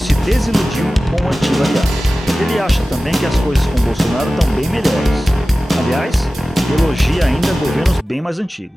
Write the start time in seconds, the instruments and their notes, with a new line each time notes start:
0.09 fingered electric bass E1, kick, closed hi-hat
0.22 snare
0.31 fingered electric bass E1, kick, closed hi-hat
0.53 fingered electric bass E1, snare, closed hi-hat
0.74 fingered electric bass D2, closed hi-hat
0.96 fingered electric bass E1, kick, high tom
1.07 kick
1.18 fingered electric bass E1, kick
1.31 snare
1.40 fingered electric bass D2, snare
1.52 snare
1.64 snare
1.75 snare
1.83 fingered electric bass E1, kick, closed hi-hat, crash
2.04 fingered electric bass E1, kick, closed hi-hat
2.27 fingered electric bass E2, snare, closed hi-hat
2.49 closed hi-hat
2.69 fingered electric bass E1, kick, closed hi-hat
2.91 fingered electric bass E1, closed hi-hat
3.12 fingered electric bass B1, snare, closed hi-hat
3.34 kick, closed hi-hat
3.55 fingered electric bass E1, kick, closed hi-hat
3.77 fingered electric bass E1, kick, closed hi-hat
3.98 fingered electric bass E1, snare, closed hi-hat
4.20 fingered electric bass D2, closed hi-hat
4.41 fingered electric bass E1, kick, closed hi-hat
4.63 fingered electric bass E1, closed hi-hat
4.84 fingered electric bass D2, snare, closed hi-hat
5.05 kick, closed hi-hat
5.26 fingered electric bass E1, kick, closed hi-hat
5.49 fingered electric bass E1, kick, closed hi-hat
5.70 fingered electric bass E2, snare, closed hi-hat
5.92 closed hi-hat
6.14 fingered electric bass E1, kick, closed hi-hat
6.35 fingered electric bass E1, closed hi-hat
6.56 fingered electric bass B1, snare, closed hi-hat
6.78 kick, closed hi-hat
6.98 fingered electric bass E1, kick, closed hi-hat
7.11 snare
7.21 fingered electric bass E1, kick, closed hi-hat
7.43 fingered electric bass E1, snare, closed hi-hat
7.65 fingered electric bass D2, closed hi-hat
7.86 fingered electric bass E1, kick, closed hi-hat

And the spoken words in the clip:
se desiludiu com o antigo aliado. Ele acha também que as coisas com Bolsonaro estão bem melhores. Aliás, elogia ainda governos bem mais antigos.